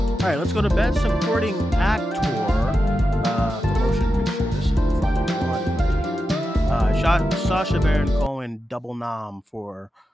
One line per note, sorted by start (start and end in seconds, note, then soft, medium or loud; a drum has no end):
0.00 0.14 G3 medium
0.00 0.14 A#3 medium
0.00 0.14 F4 medium
0.00 0.15 A#4 medium
0.00 0.14 A5 medium
0.08 closed hi-hat medium
0.19 0.30 G2 loud
0.19 snare loud
0.19 clap medium
0.19 closed hi-hat medium
0.19 tambourine medium
0.33 closed hi-hat medium
0.45 0.56 F2 loud
0.45 open hi-hat medium
0.45 tambourine medium
0.58 0.68 C#2 medium
0.58 closed hi-hat soft
0.70 0.91 D2 loud
0.70 0.92 F3 medium
0.70 0.92 D4 medium
0.70 0.92 E4 medium
0.70 0.92 C5 medium
0.70 kick loud
0.70 closed hi-hat medium
0.70 tambourine soft
0.84 closed hi-hat medium
0.95 1.16 D2 medium
0.95 1.43 D5 loud
0.95 kick loud
0.95 closed hi-hat medium
1.09 1.60 F3 medium
1.09 1.60 D4 medium
1.09 1.60 E4 medium
1.09 1.60 C5 medium
1.09 closed hi-hat medium
1.21 snare loud
1.21 clap medium
1.21 closed hi-hat medium
1.21 tambourine medium
1.34 1.44 F2 medium
1.34 closed hi-hat medium
1.47 open hi-hat medium
1.47 tambourine soft
1.60 1.70 F2 medium
1.60 closed hi-hat medium
1.72 1.93 D2 medium
1.72 2.13 F5 loud
1.72 kick loud
1.72 closed hi-hat loud
1.72 tambourine medium
1.86 closed hi-hat soft
1.97 2.41 F3 medium
1.97 2.41 D4 medium
1.97 2.41 E4 medium
1.97 2.41 D5 medium
1.97 closed hi-hat medium
1.97 tambourine medium
2.11 2.48 G5 loud
2.11 closed hi-hat medium
2.22 2.34 D3 loud
2.22 snare loud
2.22 clap medium
2.22 closed hi-hat medium
2.22 tambourine loud
2.37 closed hi-hat medium
2.48 2.59 D2 medium
2.48 2.57 F5 medium
2.48 kick medium
2.48 open hi-hat medium
2.48 tambourine medium
2.62 2.71 F#1 medium
2.62 closed hi-hat soft
2.67 2.76 E5 medium
2.73 2.94 G1 loud
2.73 2.95 G3 medium
2.73 2.96 A#3 medium
2.73 2.96 F4 medium
2.73 2.96 A4 medium
2.73 3.50 F5 medium
2.73 kick loud
2.73 closed hi-hat medium
2.87 closed hi-hat soft
2.99 3.20 G1 loud
2.99 kick medium
2.99 closed hi-hat medium
3.12 3.41 G3 medium
3.12 3.41 A#3 medium
3.12 3.41 F4 medium
3.12 3.41 A4 medium
3.12 closed hi-hat medium
3.24 snare loud
3.24 clap medium
3.24 closed hi-hat medium
3.24 tambourine medium
3.38 3.48 A1 medium
3.38 closed hi-hat soft
3.50 open hi-hat medium
3.50 tambourine soft
3.63 3.73 G1 medium
3.63 4.21 G3 medium
3.63 4.21 A#3 medium
3.63 4.21 F4 medium
3.63 4.21 A5 medium
3.63 closed hi-hat medium
3.75 4.48 A#4 loud
3.75 kick loud
3.75 closed hi-hat loud
3.75 tambourine medium
3.88 3.98 G1 medium
3.88 closed hi-hat soft
4.00 4.12 D2 medium
4.00 kick medium
4.00 closed hi-hat medium
4.00 tambourine medium
4.14 4.24 C2 medium
4.14 closed hi-hat medium
4.26 snare loud
4.26 clap medium
4.26 closed hi-hat medium
4.26 tambourine medium
4.39 4.49 A#1 medium
4.39 closed hi-hat medium
4.51 4.62 G1 medium
4.51 open hi-hat medium
4.51 tambourine medium
4.65 4.75 C#2 loud
4.65 kick medium
4.65 closed hi-hat soft
4.77 4.98 D2 loud
4.77 4.99 F3 medium
4.77 4.99 D4 medium
4.77 4.99 E4 medium
4.77 4.99 C5 medium
4.77 kick loud
4.77 closed hi-hat medium
4.77 tambourine soft
4.90 closed hi-hat soft
5.02 5.23 D2 loud
5.02 5.75 G5 loud
5.02 kick loud
5.02 closed hi-hat medium
5.02 tambourine soft
5.16 5.66 F3 medium
5.16 5.67 D4 medium
5.16 5.67 E4 medium
5.16 5.67 C5 medium
5.16 closed hi-hat medium
5.28 snare loud
5.28 clap medium
5.28 closed hi-hat medium
5.28 tambourine medium
5.41 5.51 F2 medium
5.41 closed hi-hat soft
5.53 open hi-hat medium
5.53 tambourine medium
5.67 5.76 F2 medium
5.67 closed hi-hat medium
5.79 5.99 D2 medium
5.79 6.26 F5 loud
5.79 kick loud
5.79 closed hi-hat loud
5.79 tambourine medium
5.92 closed hi-hat soft
6.04 6.48 F3 medium
6.04 6.48 D4 medium
6.04 6.48 E4 medium
6.04 6.48 G4 medium
6.04 closed hi-hat medium
6.04 tambourine medium
6.18 closed hi-hat medium
6.29 6.40 D3 loud
6.29 6.77 E5 loud
6.29 snare loud
6.29 clap loud
6.29 closed hi-hat medium
6.29 tambourine loud
6.43 closed hi-hat medium
6.55 6.66 D2 medium
6.55 kick medium
6.55 open hi-hat medium
6.55 tambourine medium
6.68 6.78 F#1 medium
6.68 closed hi-hat soft
6.80 7.01 G1 loud
6.80 7.02 G3 medium
6.80 7.02 A#3 medium
6.80 7.03 F4 medium
6.80 7.03 A4 medium
6.80 7.33 E5 medium
6.80 kick loud
6.80 closed hi-hat medium
6.94 closed hi-hat soft
7.05 7.26 G1 loud
7.05 kick loud
7.05 closed hi-hat medium
7.05 tambourine soft
7.19 7.48 G3 medium
7.19 7.48 A#3 medium
7.19 7.48 F4 medium
7.19 7.48 A#4 medium
7.19 closed hi-hat medium
7.31 8.27 D5 medium
7.31 snare loud
7.31 clap medium
7.31 closed hi-hat medium
7.31 tambourine medium
7.44 7.54 A1 medium
7.44 closed hi-hat soft
7.56 open hi-hat medium
7.56 tambourine soft
7.70 7.80 G1 medium
7.70 8.27 G3 medium
7.70 8.27 A#3 medium
7.70 8.27 F4 medium
7.70 8.27 A4 medium
7.70 closed hi-hat soft
7.82 8.03 G1 medium
7.82 kick loud
7.82 closed hi-hat loud
7.82 tambourine medium
7.95 closed hi-hat soft
8.07 kick medium
8.07 closed hi-hat medium
8.07 tambourine medium
8.21 closed hi-hat medium